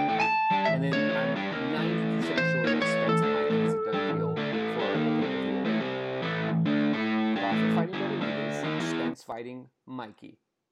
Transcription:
Already playing: G5
0.08 A2 E3 A3
0.20 G#5 A5
0.24 muted overdriven electric guitar stroke
0.51 G3 D4 G4
0.65 A2 E3 E5
0.93 D3 A3 D4 C#5
1.09 A2 E3 A3
1.36 G3 D4 G4
1.51 D#3 A#3 D#4
1.78 A2 E3 A3
2.22 E3 B3 E4
2.37 A2 E3 C5
2.64 D#3 A#3 D#4 C#5
2.80 A2 E3 A3 C#5
3.07 A2 E3 A4
3.23 D3 A3 D4
3.50 A2 E3 A3
3.66 muted overdriven electric guitar stroke
3.93 G3 D4 G4
4.09 A2 E3
4.37 D3 A3 D4
4.52 A2 E3 A3
4.79 G3 D4 G4
4.94 D#3 A#3 D#4
5.21 C3 G3 C4
5.65 A2 E3 A3
5.80 C3 G3 C4
6.22 A2 E3 A3
6.49 A2 E3
6.66 D3 A3 D4
6.93 A3 E4 A4
7.36 G3 D4 G4
7.51 A2 E3 A3
7.78 muted overdriven electric guitar stroke
7.93 G2 D3 G3
8.21 D3 A3 D4
8.64 D#3 A#3 D#4
8.80 E3 B3 E4
9.07 muted overdriven electric guitar stroke

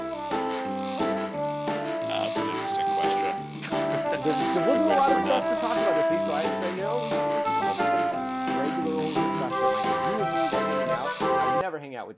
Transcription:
Already playing: C2
0.00 E4
0.15 D4
0.31 C4 E4 A4, high conga, short guiro
0.49 short guiro
0.65 G2, high conga, long guiro
0.98 G2 C4 E4 A4, high conga, short guiro
1.16 E4, short guiro
1.32 D2 D4, high conga, long guiro
1.67 A3 D4 F4, high conga, short guiro
1.77 F4
1.83 E4, short guiro
2.02 A1, high conga, long guiro
2.19 high conga
2.35 A1 A3 D4 E4, high conga, short guiro
2.51 G4, short guiro
2.70 G1, high conga, long guiro
2.87 high conga
3.03 B3 D4 G4, high conga, short guiro
3.21 short guiro
3.38 D2, high conga, long guiro
3.55 high conga
3.70 D2 B3 D4 E4 G4, high conga, short guiro
3.89 short guiro
4.04 C2 D4, high conga, long guiro
4.21 C4
4.40 C4 E4 G4, high conga, short guiro
4.55 E4, short guiro
4.74 G2, high conga, long guiro
4.90 G4
5.07 G2 C4 E4 G4, high conga, short guiro
5.24 D4, short guiro
5.40 C2 E4, high conga, long guiro
5.57 E4
5.75 C4 E4 G4, high conga, short guiro
5.93 short guiro
6.10 G2, high conga, long guiro
6.26 high conga
6.43 G2 C4 E4 A4, high conga, short guiro
6.61 short guiro
6.77 D2 D4, high conga, long guiro
7.11 D4 F4 A4, high conga, short guiro
7.29 short guiro
7.45 A1 A4, high conga, long guiro
7.62 G4, high conga
7.78 A1 D4 F4 A4, high conga, short guiro
7.96 short guiro
8.13 C2 C4, high conga, long guiro
8.47 C4 E4 G4, high conga, short guiro
8.64 high conga, short guiro
8.81 G2, long guiro
8.99 low conga
9.15 G2 C4 E4 G4, low conga, short guiro
9.33 low conga, short guiro
9.50 C2 G4 C5, high conga, long guiro
9.83 E2 C4 E4 G4 C5, high conga, short guiro
10.01 short guiro
10.18 C2 E5 G5, high conga, low conga, long guiro
10.52 G2 C4 E4 A4 C5 E5, high conga, short guiro
10.70 short guiro
10.86 C2 C5 E5, high conga, low conga, long guiro
11.04 B4 D5
11.20 E2 C4 E4 G4 A4 C5, high conga, short guiro
11.38 short guiro
11.54 C2, high conga, low conga, long guiro

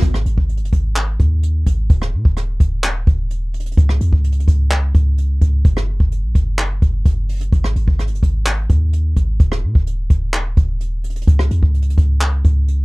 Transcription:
0.02 G#1, kick, closed hi-hat
0.14 cross-stick
0.26 G#1, closed hi-hat
0.38 G#1, kick
0.49 closed hi-hat
0.57 F#1, closed hi-hat
0.65 closed hi-hat
0.73 G#1, kick, closed hi-hat
0.96 clap, closed hi-hat
1.20 D#2, kick, closed hi-hat
1.43 closed hi-hat
1.67 G#1, kick, closed hi-hat
1.90 D#1, kick, closed hi-hat
2.02 cross-stick
2.13 A#2
2.25 D#1, kick
2.37 cross-stick, closed hi-hat
2.60 D#1, kick, closed hi-hat
2.84 clap, closed hi-hat
3.07 D#1, kick, closed hi-hat
3.31 closed hi-hat
3.54 closed hi-hat
3.60 closed hi-hat
3.66 closed hi-hat
3.72 closed hi-hat
3.77 C#2, kick, closed hi-hat
3.89 cross-stick
4.01 E2, closed hi-hat
4.13 C#2, kick
4.24 closed hi-hat
4.32 closed hi-hat
4.40 closed hi-hat
4.48 C#2, kick, closed hi-hat
4.71 clap, closed hi-hat
4.95 C#2, kick, closed hi-hat
5.18 closed hi-hat
5.42 C#2, kick, closed hi-hat
5.65 F#1, kick, closed hi-hat
5.77 cross-stick
6.00 F#1, kick
6.12 closed hi-hat
6.24 A#1
6.35 F#1, kick, closed hi-hat
6.59 clap, closed hi-hat
6.82 F#1, kick, closed hi-hat
7.06 F#1, kick, closed hi-hat
7.29 closed hi-hat, open hi-hat
7.41 closed hi-hat
7.52 G#1, kick, closed hi-hat
7.64 cross-stick
7.76 G#1, closed hi-hat
7.88 G#1, kick
7.99 cross-stick, closed hi-hat
8.07 F#1, closed hi-hat
8.15 closed hi-hat
8.23 G#1, kick, closed hi-hat
8.46 clap
8.70 D#2, kick, closed hi-hat
8.93 closed hi-hat
9.17 G#1, kick, closed hi-hat
9.40 D#1, kick, closed hi-hat
9.52 cross-stick
9.63 A#2
9.75 D#1, kick
9.87 closed hi-hat
10.10 D#1, kick, closed hi-hat
10.34 clap, closed hi-hat
10.57 D#1, kick, closed hi-hat
10.81 closed hi-hat
11.04 closed hi-hat
11.10 closed hi-hat
11.16 closed hi-hat
11.22 closed hi-hat
11.27 C#2, kick, closed hi-hat
11.39 cross-stick
11.51 E2, closed hi-hat
11.63 C#2, kick
11.74 closed hi-hat
11.82 closed hi-hat
11.90 closed hi-hat
11.98 C#2, kick, closed hi-hat
12.21 clap, closed hi-hat
12.45 C#2, kick, closed hi-hat
12.68 closed hi-hat

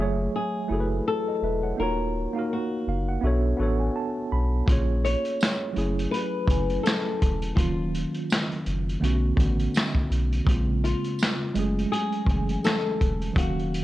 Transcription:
Already playing: F#1 A3 F4 E5
0.00 F#3 G#4 C#5
0.36 G#4
0.68 F#1 A3 E4 F#4
0.72 G#4 A4
0.80 B4
1.08 A4
1.28 A4 D#5
1.42 E1 B4 E5
1.63 C#5 F#5
1.77 D#1 A#3 D#4 F4 A#4
1.81 F#4 C#5
2.33 A#3 D#4 F5
2.37 F#4 A#4
2.53 F#4
2.87 F#1 F5
3.09 F#5
3.21 B1 B3 D4 F#4 E5
3.26 A4 C#5
3.57 A1 B3 D4 F#4 F#5
3.61 A4 C#5
3.80 G#5
3.96 A5
4.32 B1 B5
4.66 A#1 A#3 C#4 F4, kick, closed hi-hat
4.71 G#4 C#5
5.05 C#5, closed hi-hat
5.25 closed hi-hat
5.41 finger snap, snare, closed hi-hat, tambourine
5.73 F#1 F#3 A3 C#4 E4, closed hi-hat
5.78 G#4
5.99 closed hi-hat
6.11 B4, closed hi-hat
6.46 F#1 F#3 A3 C#4 E4, kick
6.50 G#5, closed hi-hat
6.70 closed hi-hat
6.83 A4, snare, closed hi-hat, tambourine
6.87 finger snap
7.22 E1, kick, closed hi-hat
7.42 closed hi-hat
7.55 D#1 D#3 F#3 A#3 F4, kick, closed hi-hat
7.60 C#4 F4
7.95 closed hi-hat
8.14 closed hi-hat
8.30 finger snap, snare, closed hi-hat, tambourine
8.52 closed hi-hat
8.66 F#1, closed hi-hat
8.89 closed hi-hat
9.00 B1 D3 A3 B3 C#4, closed hi-hat
9.05 F#4
9.36 A1 D3 A3 B3, kick, closed hi-hat
9.40 C#4 F#4
9.60 closed hi-hat
9.74 finger snap, snare, closed hi-hat, tambourine
9.95 kick
10.11 B1, closed hi-hat
10.33 closed hi-hat
10.45 A#1 C#3 G#3 A#3, kick
10.49 C4 F4, closed hi-hat
10.84 F4, closed hi-hat
11.04 closed hi-hat
11.19 finger snap, snare, tambourine
11.23 closed hi-hat
11.53 F#1 F#3 G#3 A3, closed hi-hat
11.57 C#4 G#4
11.79 closed hi-hat
11.92 G#4, closed hi-hat
12.12 closed hi-hat
12.25 F#1 E3 F#3 A3, kick
12.29 C#4 G#5, closed hi-hat
12.49 closed hi-hat
12.64 A4, finger snap, snare, closed hi-hat, tambourine
13.01 E1, kick, closed hi-hat
13.22 closed hi-hat
13.33 D#1 D#3 F#3 A#3, kick
13.37 C#4 F#4 F5, closed hi-hat
13.59 closed hi-hat
13.74 closed hi-hat

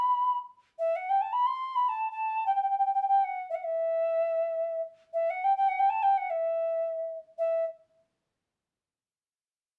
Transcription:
Already playing: B5
0.78 E5
0.95 F#5
1.09 G5
1.21 A5
1.32 B5
1.46 C6
1.75 B5
1.88 A5
2.11 A5
2.46 G5
2.54 G5
2.61 G5
2.69 G5
2.78 G5
2.85 G5
2.93 G5
3.01 G5
3.07 G5
3.24 F#5
3.49 E5
3.54 F#5
3.63 E5
5.13 E5
5.29 F#5
5.43 G5
5.56 G5
5.68 F#5
5.78 G5
5.89 A5
6.02 G5
6.17 F#5
6.29 E5
7.38 E5

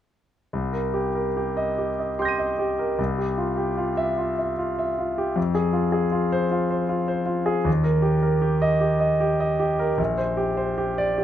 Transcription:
0.53 C2
0.73 A#4
0.94 G4
1.15 A#4
1.37 G4
1.57 D#5
1.78 G4
1.99 D#5
2.19 G4 C6 G6
2.25 A#6 D#7
2.39 D#5
2.59 G4
2.79 A#4
2.99 C2
3.18 G4
3.38 F4
3.57 G4
3.77 F4
3.97 E5
4.18 F4
4.39 E5
4.59 F4
4.79 E5
4.99 F4
5.18 G4
5.36 F2
5.55 G#4
5.73 F4
5.92 G#4
6.12 F4
6.32 C5
6.51 F4
6.71 C5
6.89 F4
7.08 C5
7.26 F4
7.46 G#4
7.65 D#2
7.84 A#4
8.02 G4
8.22 A#4
8.42 G4
8.62 D#5
8.81 G4
9.00 D#5
9.20 G4
9.40 D#5
9.60 G4
9.79 A#4
9.98 A#1
10.18 C5
10.37 G4
10.57 C5
10.78 G4
10.98 D5
11.18 G4

